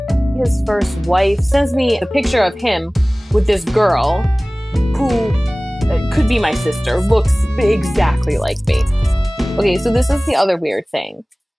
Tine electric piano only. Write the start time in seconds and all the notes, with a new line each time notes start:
0.08 G3 B3 C#4 E5
1.52 C#5
1.74 D5
1.88 C#5
2.11 A4
4.72 C#3 F#3 B3 E4 A4
5.79 C#3 F#3 B3 E4 G#4
7.58 D3 G#3 B3 C#4 F4
9.38 C#3 F#3 B3 E4 G#4
9.48 A4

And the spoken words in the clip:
his first wife sends me a picture of him with this girl who uh, could be my sister, looks exactly like me. Okay, so this is the other weird thing.